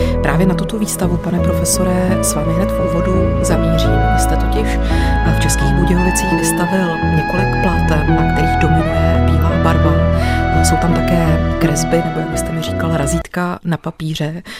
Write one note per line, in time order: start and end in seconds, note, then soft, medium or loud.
0.00 0.99 E1 medium
0.00 0.22 E2 medium
0.00 1.02 B2 medium
0.00 12.32 E3 medium
0.00 12.32 G#3 medium
0.00 1.94 E4 medium
0.00 12.32 B4 medium
0.00 0.12 C#5 medium
0.11 0.67 B4 medium
0.32 0.65 E3 medium
1.02 1.18 A1 medium
1.02 6.63 A1 medium
1.02 6.67 A2 medium
1.38 1.63 E2 medium
1.38 1.71 C#5 medium
1.73 1.99 A1 medium
1.73 2.06 C#5 medium
2.08 2.42 A2 medium
2.08 2.46 D5 medium
2.44 3.52 C#5 loud
2.78 2.94 A1 medium
2.78 8.93 C#4 medium
3.14 3.40 E2 medium
3.49 3.75 A1 medium
3.49 3.87 E5 loud
3.84 4.18 A2 medium
3.84 4.56 F#5 loud
4.55 4.71 A1 medium
4.90 5.16 E2 medium
4.90 5.92 G#5 loud
5.25 5.51 A1 medium
5.61 5.87 C#3 medium
5.96 6.69 A5 loud
6.32 6.65 E3 medium
6.67 12.28 E1 medium
6.67 13.22 B2 medium
6.67 8.10 G#5 loud
7.02 7.18 E2 medium
7.15 13.22 E4 medium
7.37 7.63 B2 medium
7.73 7.99 E2 medium
8.08 8.42 E3 medium
8.08 8.79 F#5 loud
8.79 8.94 E2 medium
8.79 9.45 E5 loud
9.14 9.40 B2 medium
9.49 9.75 E2 medium
9.49 10.16 D5 loud
9.84 10.18 E3 medium
10.20 10.87 F#5 loud
10.55 10.71 E2 medium
10.90 11.16 B2 medium
10.90 11.28 E5 loud
11.26 11.52 E2 medium
11.26 11.63 D5 medium
11.61 11.95 E3 medium
11.61 12.32 F#5 loud
12.32 13.22 B1 medium
12.32 12.47 B1 medium
12.32 13.22 E5 loud
12.67 12.93 F#2 medium
12.67 13.22 A4 medium
12.74 13.22 F#3 medium
13.02 13.22 B1 medium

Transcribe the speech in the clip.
právě na tuto výstavu, pane profesore, s vámi hned v úvodu zamířím. Vy jste totiž v Českých Budějovicích vystavil několik pláten, na kterých dominuje bílá barva. Jsou tam také kresby, nebo jak byste mi říkal, razítka na papíře,